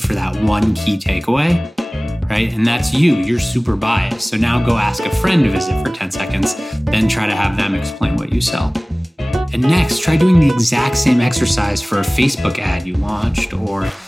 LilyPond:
<<
  \new Staff \with { instrumentName = "Clean electric guitar" } { \time 4/4 \key b \dorian \tempo 4 = 104 r8 <d' a' cis'' e''>16 r8 <d' a' cis'' e''>16 r16 <d' a' cis'' e''>16 r8 <d' a' cis'' e''>16 r16 <d' a' cis'' e''>16 <d' a' cis'' e''>16 r8 | r8 <d' a' cis'' fis''>16 r8 <d' a' cis'' e''>16 r16 <d' a' cis'' e''>16 r8 <d' a' cis'' e''>16 r4 <d' a' cis'' e''>16 | r8 <d' a' cis'' e''>16 r8 <d' a' cis'' e''>16 r16 <d' a' cis'' e''>16 r8 <d' a' cis'' e''>16 r16 <d' a' cis'' e''>16 <d' a' cis'' e''>16 r8 | r8 <d' a' cis'' fis''>16 r8 <d' a' cis'' e''>16 r16 <d' a' cis'' e''>16 r8 <d' a' cis'' e''>16 r4 <d' a' cis'' e''>16 |
r8 <e' gis' b' e''>16 r8 <e' gis' b' e''>16 r16 <e' gis' b' e''>16 r8 <e' gis' b' e''>16 r16 <e' gis' b' e''>16 <e' gis' b' e''>16 r8 | r8 <e' gis' b' fis''>16 r8 <e' gis' b' e''>16 r16 <e' gis' b' e''>16 r4. r16 <e' gis' b' e''>16 | }
  \new Staff \with { instrumentName = "Nylon-string guitar" } { \time 4/4 \key b \dorian r1 | r1 | b'8 a'4 fis'8 e'8 d'8 fis'16 d'8 d'16 | e'2. r4 |
fis'8 gis'4 b'8 b'8 gis'8 gis'16 fis'16 e'8~ | e'2.~ e'8 r8 | }
  \new Staff \with { instrumentName = "Fingered electric bass" } { \clef bass \time 4/4 \key b \dorian b,,8. r16 e,8 r16 d,16 r8 e,16 r8 d,16 a,,16 ais,,16 | b,,16 r8 d,16 r8. b,,16 b,16 r8 b,16 r8 e,16 ais,,16 | b,,8 r16 a,,16 r16 b,,16 r16 d,16 r8. b,,16 r8 d,16 ais,,16 | b,,16 r8 b,,16 r16 d,16 r16 d,16 r16 b,,16 r16 d,16 r16 e,16 r16 c,16 |
cis,8 r16 b,,16 r16 cis,16 r16 e,16 r8. cis,16 r8 e,16 c,16 | cis,16 r8 cis,16 r16 e,16 r16 e,16 r16 cis,16 r16 e,16 r16 fis,16 r16 ais,,16 | }
  \new DrumStaff \with { instrumentName = "Drums" } \drummode { \time 4/4 <hh bd>16 hh16 hh16 <hh bd>16 <hh sn>8 hh16 bd16 hh8 <hh sn>16 sn16 <hh sn>16 sn16 hh16 bd16 | hh16 hh16 hh16 <hh bd>16 <hh sn>8 hh16 bd16 hh16 <bd sn>16 <hh sn>16 <bd sn>16 <hh sn>16 sn16 hh16 sn16 | <cymc hh bd>16 hh16 hh16 <hh bd>16 <hh sn>8 hh16 bd16 hh8 <hh sn>16 sn16 <hh sn>16 sn16 hh16 bd16 | hh16 hh16 hh16 <hh bd>16 <hh sn>8 hh16 bd16 hh16 <bd sn>16 <hh sn>16 <bd sn>16 <hh sn>16 sn16 hh16 sn16 |
<hh bd>16 hh16 hh16 <hh bd>16 <hh sn>8 hh16 bd16 hh8 <hh sn>16 sn16 <hh sn>16 sn16 hh16 bd16 | hh16 hh16 hh16 <hh bd>16 <hh sn>8 hh16 bd16 hh16 <bd sn>16 <hh sn>16 <bd sn>16 <hh sn>16 sn16 hho16 sn16 | }
>>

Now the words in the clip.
for that one key takeaway? Right. And that's you. You're super biased. So now go ask a friend to visit for 10 seconds, then try to have them explain what you sell. And next, try doing the exact same exercise for a Facebook ad you launched, or